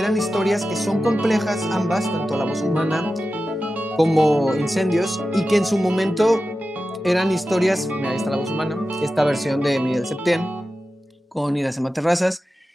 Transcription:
<<
  \new Staff \with { instrumentName = "Flute" } { \time 3/4 \key a \major \tempo 4 = 105 e''16 d'''16 cis'''16 fis''16 r8 e''16 d'''16 cis'''16 gis''16 r8 | e''16 d'''16 cis'''16 fis''16 r8 e''16 d'''16 cis'''16 gis''16 r8 | e''16 e'''16 cis'''16 fis''16 r8 e''16 e'''16 cis'''16 r8. | e''16 e'''16 cis'''16 fis''16 r8 e''16 e'''16 cis'''16 r8. |
e''16 d'''16 cis'''16 fis''16 r8. d'''16 cis'''16 r8. | e''16 d'''16 cis'''16 fis''16 r8. d'''16 cis'''16 r8. | gis''8 r2 r8 | }
  \new Staff \with { instrumentName = "Marimba" } { \time 3/4 \key a \major a'16 d''16 a'16 d''16 a'16 e''16 a'16 gis'16 fis''16 cis''16 a'16 gis'16 | a'16 d''16 a'16 d''16 a'16 e''16 a'16 gis'16 fis''16 cis''16 a'16 gis'16 | a'16 e''16 a'16 e''16 a'16 fis''16 a'16 gis'16 gis''16 cis''16 a'16 r16 | a'16 e''16 a'16 e''16 a'16 fis''16 a'16 gis'16 gis''16 cis''16 a'16 gis'16 |
a'16 d''16 r16 d''16 a'16 e''16 a'16 gis'16 fis''16 cis''16 a'16 r16 | a'16 d''16 a'16 d''16 a'16 e''16 a'16 gis'16 fis''16 cis''16 a'16 gis'16 | cis''8 r2 r8 | }
  \new Staff \with { instrumentName = "Clarinet" } { \time 3/4 \key a \major fis'2.~ | fis'2~ fis'8. r16 | gis'2.~ | gis'2~ gis'8. r16 |
fis'2.~ | fis'2~ fis'8. r16 | r2. | }
  \new Staff \with { instrumentName = "Clean electric guitar" } { \time 3/4 \key a \major r16 fis'16 a'16 r16 e'16 d'16 r16 cis'16 e'16 r16 fis'16 a'16 | r16 fis'16 a'16 r16 e'16 d'16 r16 cis'16 e'16 r16 fis'16 a'16 | r16 gis'16 cis''16 r16 fis'16 e'16 r16 cis'16 fis'16 r16 gis'16 cis''16 | r16 gis'16 cis''16 r16 fis'16 e'16 r16 cis'16 fis'16 r16 gis'16 cis''16 |
r8 a'16 r16 e'16 d'16 r16 cis'16 e'16 r16 fis'16 a'16 | r8 a'16 r16 e'16 d'16 r16 cis'16 e'16 r16 fis'16 a'16 | fis'8 r2 r8 | }
  \new Staff \with { instrumentName = "Grand piano" } { \clef bass \time 3/4 \key a \major a16 fis16 gis16 r16 fis16 gis16 d16 r16 fis16 gis16 r16 e16 | a16 fis16 gis16 r16 fis16 gis16 d16 r16 fis16 gis16 r16 e16 | cis'16 gis16 r8 gis16 a16 e16 r16 gis16 a16 r16 fis16 | cis'16 gis16 r8 gis16 a16 e16 r16 gis16 a16 r16 fis16 |
r16 fis16 r8 fis16 gis16 d16 r16 fis16 gis16 r16 e16 | r16 fis16 r8 fis16 gis16 d16 r16 fis16 gis16 r16 e16 | fis8 r2 r8 | }
  \new Staff \with { instrumentName = "Cello" } { \clef bass \time 3/4 \key a \major a,2.~ | a,2. | a,2.~ | a,2. |
a,2.~ | a,2. | a,8 r2 r8 | }
>>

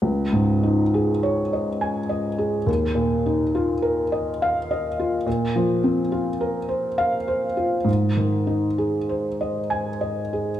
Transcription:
\new Staff \with { instrumentName = "Felt piano" } { \time 3/4 \key des \major \tempo 4 = 68 << { r2 aes''8 r8 | r2 f''8 r8 | r2 f''8 r8 | r2 aes''8 r8 | } \\ { \tuplet 3/2 { des,8 aes,8 ees'8 aes'8 des''8 ees''8~ ees''8 ees''8 aes'8 } | \tuplet 3/2 { ees,8 bes,8 ees'8 f'8 bes'8 ees''8~ ees''8 ees''8 f'8 } | \tuplet 3/2 { bes,8 f8 c'8 f'8 bes'8 c''8~ c''8 c''8 f'8 } | \tuplet 3/2 { aes,8 ees8 ees'8 aes'8 c''8 ees''8~ ees''8 ees''8 aes'8 } | } >> }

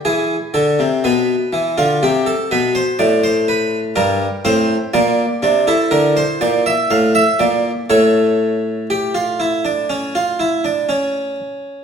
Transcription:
<<
  \new Staff \with { instrumentName = "Harpsichord" } { \time 4/4 \key a \phrygian \tempo 4 = 61 << { gis'8 a'8 b'8. f'16 g'16 a'16 b'16 c''16 d''16 c''16 b'8 | bes'8 c''8 d''8. a'16 bes'16 c''16 d''16 e''16 f''16 e''16 d''8 | cis''2.~ cis''8 r8 | } \\ { r1 | d'8 c'8 bes8 d'16 e'2~ e'16 | a'4 g'16 f'16 e'16 d'16 cis'16 f'16 e'16 d'16 cis'4 | } >> }
  \new Staff \with { instrumentName = "Harpsichord" } { \clef bass \time 4/4 \key a \phrygian e8 d16 c16 b,8 e16 d16 c8 b,8 a,4 | g,8 a,8 bes,8 c8 d8 bes,8 a,8 bes,8 | a,2.~ a,8 r8 | }
>>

